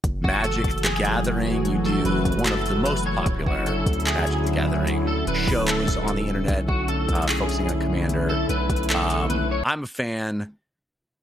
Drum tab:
HH |x-----x--xxxx--x--x-----|x-----x--xxxx--x--x-----|x-----x--xxxx--x--x-----|x-----x--o--x--x--x-----|
CP |------------x-----------|------------x-----------|------------x-----------|------------x-----------|
BD |o--o-----o--------------|---------o--------------|o--o-----o--------------|---------o-----o--------|

HH |x-----x--xxxx--x--x-----|x-----x--xxxx--x--x-----|
CP |------------x-----------|------------x-----------|
BD |o--o-----o--------------|---------o--------------|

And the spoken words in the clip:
Magic the Gathering. You do one of the most popular Magic the Gathering shows on the internet, uh, focusing on Commander. Um, I'm a fan.